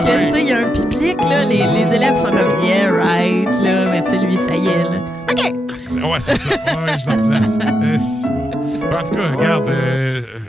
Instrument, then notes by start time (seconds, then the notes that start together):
grand piano
0.06 D3 E5
0.21 F#3
0.36 B3
0.50 F#4
0.63 D3 D5
0.78 F#3
0.93 B3
1.06 F#4
1.19 E3 G#5
1.35 G#3
1.48 B3
1.60 E4 F#5
1.77 E3
1.90 G#3
2.03 B3 G#5
2.19 E4
2.32 F#3 C#5
2.40 B4
2.45 F#3 C#5
2.62 A3
2.76 C#4
2.89 F#3 A4
3.04 F#3
3.18 A3
3.32 C#4
3.46 B2 D5
3.62 F#3 F#5
3.76 B3
3.86 E5
3.92 D4
4.06 B2 D5
4.22 F#3
4.36 B3 C#5
4.52 D4
4.66 E3 B3 E4 C#5
5.27 B2 B4
5.89 E2
6.48 E5
7.07 A2 E4 C#5
7.38 G#2
7.66 A2 F#5
7.96 B2
8.24 C#3 E5
8.53 D3
8.81 E3 C#5
9.11 F#3
9.38 G#3 E4 B4
9.68 E3